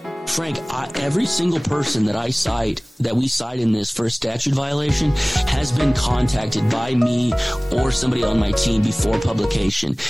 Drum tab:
CC |----------------|----------------|x---------------|----------------|
HH |----------------|----------------|x-x-x-x-x-x-xxx-|x-x-x-x-x-x-xxx-|
SD |------o---oro---|o---------------|------o-----o---|------------o---|
BD |----------------|o---------------|o--o---oo-------|o--o---o---o----|